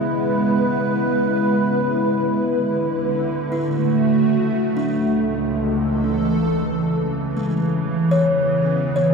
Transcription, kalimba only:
Already playing: G#3 C#5 G#5
3.52 E4
4.77 D4
7.37 G#3
8.11 C#5
8.96 C#5

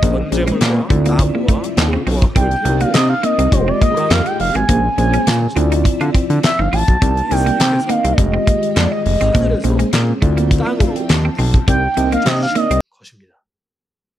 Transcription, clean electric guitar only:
0.03 A#3
0.32 muted clean electric guitar stroke
0.48 G#3
0.61 muted clean electric guitar stroke
0.91 A3
1.06 A#3
1.19 muted clean electric guitar stroke
1.35 A#3
1.49 A3
1.78 muted clean electric guitar stroke
1.93 C4
2.07 C4
2.36 C4
2.65 muted clean electric guitar stroke
2.81 A#3
2.94 muted clean electric guitar stroke
3.23 A#3
3.39 C4
3.53 muted clean electric guitar stroke
3.68 C4
3.82 A#3
4.11 A#3
4.26 muted clean electric guitar stroke
4.55 C4
4.69 A#3
4.98 muted clean electric guitar stroke
5.14 C#4
5.27 muted clean electric guitar stroke
5.57 C4
5.72 D#4
5.85 muted clean electric guitar stroke
6.01 F4
6.15 C4
6.44 muted clean electric guitar stroke
6.59 D#4
6.73 F4
7.02 C4
7.31 muted clean electric guitar stroke
7.46 A#3
7.60 muted clean electric guitar stroke
7.89 A#3
8.04 C4
8.18 muted clean electric guitar stroke
8.34 C4
8.47 A#3
8.76 A#3
8.92 muted clean electric guitar stroke
9.21 C4
9.35 A#3
9.64 muted clean electric guitar stroke
9.79 G#3
9.93 muted clean electric guitar stroke
10.22 A3
10.37 A#3
10.51 muted clean electric guitar stroke
10.66 A#3
10.80 A3
11.10 muted clean electric guitar stroke
11.25 C4
11.38 C4
11.68 C4
11.97 muted clean electric guitar stroke
12.12 A#3
12.26 muted clean electric guitar stroke
12.55 A#3
12.71 C4

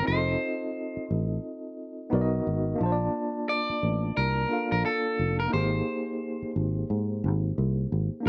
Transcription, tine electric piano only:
0.03 C4 D#4
0.07 F4 G#4
0.12 D#5
0.17 A4
2.10 B3 D#4 F#4 A#4
2.15 D5
2.21 D#5
2.76 A#3 D4
2.81 F4 A5
2.86 C5
2.92 D5
4.48 A#3 D4 F4 A4
4.53 F5
5.48 A#3 D#4
5.53 G4 G#4
5.58 C5
8.20 A#3 D4

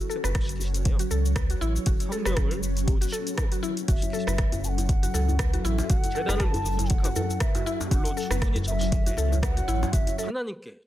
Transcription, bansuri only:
3.89 E5
4.65 A5
4.69 F#5
5.64 E5
5.89 F#5
6.40 A5
6.91 F#5
7.41 E5
7.92 F#5
8.67 E5
9.43 F#5
9.93 E5
10.19 E5

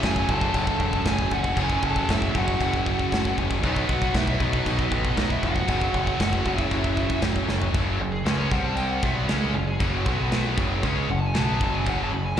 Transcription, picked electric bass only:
0.03 F#1
0.29 F#1
0.54 F#1
0.80 E1
1.06 F#1
1.31 F#1
1.57 F#1
1.82 F#1
2.09 F#1
2.35 F#1
2.61 F#1
3.12 F#1
3.38 F#1
3.63 B1
3.89 B1
4.14 B1
4.40 B1
4.66 B1
4.91 A1
5.17 B1
5.42 F1
5.68 F#1
5.94 F#1
6.20 F#1
6.45 F#1
6.71 F#1
7.22 F#1
7.48 F#1
7.74 F#1
8.00 F#1
8.26 C#2
8.51 C2
9.03 B1
9.28 C#2
9.54 F#1
9.80 F#1
10.06 B1
10.58 F#1
10.83 C#2
11.08 F#1
11.35 B1
11.61 F#1
11.86 F#1
12.13 F#1

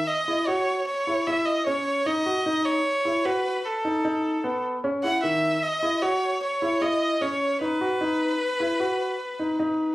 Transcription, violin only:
0.08 D#5
0.47 C#5
0.87 C#5
1.27 E5
1.46 D#5
1.66 C#5
2.06 D#5
2.65 C#5
3.25 B4
3.66 A4
5.04 F#5
5.23 E5
5.63 D#5
6.02 C#5
6.42 C#5
6.82 D#5
7.22 C#5
7.62 B4

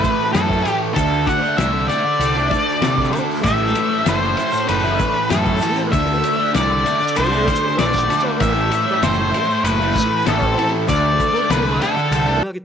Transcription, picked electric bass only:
0.35 F#2
0.97 D2
1.58 C2
2.19 C2
2.82 C3
3.44 A1
4.06 F#1
4.69 F#1
5.31 F#2
5.93 D2
6.55 C2
7.18 C2
7.79 A#1
8.41 A1
9.02 F#1
9.64 F#1
10.27 A1
10.89 D2
11.50 C2
12.11 C2

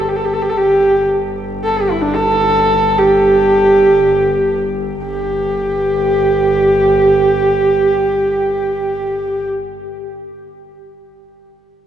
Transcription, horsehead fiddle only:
0.08 G4
0.16 A4
0.25 G4
0.33 A4
0.42 G4
0.49 A4
0.57 G4
1.64 A4
1.77 G4
1.91 E4
2.02 D4
2.14 A4
2.98 G4
5.04 G4

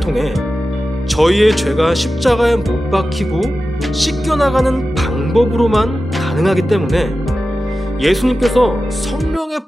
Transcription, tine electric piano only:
Already playing: D#3 G#3 G4 A#4 C5 D5
0.33 C3 G3 D#4 A#4
0.38 D5
1.48 C3 G3 D#4 A#4
1.52 D5
2.64 D3 D#3 A3 F#4
2.69 C5
3.80 D3 D#3 A3 F#4
3.84 D#5
4.95 D#3 A#3 C#4 F4 G4
5.00 C5
6.11 D#3 A#3 C#4 F4
6.15 G4 C5
7.26 G#3 G4 A#4 C5
7.30 C#5
7.37 D5
8.41 G#3 G4 A#4 C5
8.46 D5

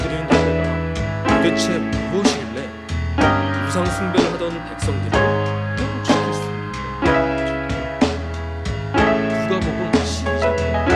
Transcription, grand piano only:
Already playing: C#3 C#4 E4 G#4 B4 E5
0.30 E3 D4 E4 G#4 B4 E5
1.25 A2 C4 E4 G#4
1.29 C#4 A4 E5
3.18 G2 C#4 D#4 G4
3.22 A#4 D#5
5.12 G#2 D#4 G#4 C#5
6.08 G#2 D#4 G#4 C5
7.02 C#3 C#4 E4 G#4
7.06 B4 D#5
7.14 E5
8.94 A2 C#4 E4 G#4
8.99 A4 D#5
9.07 E5
10.26 G#4 C#5
10.42 B4 E5
10.74 D#5 G#5
10.86 C#4 E4 F#4
10.91 A4

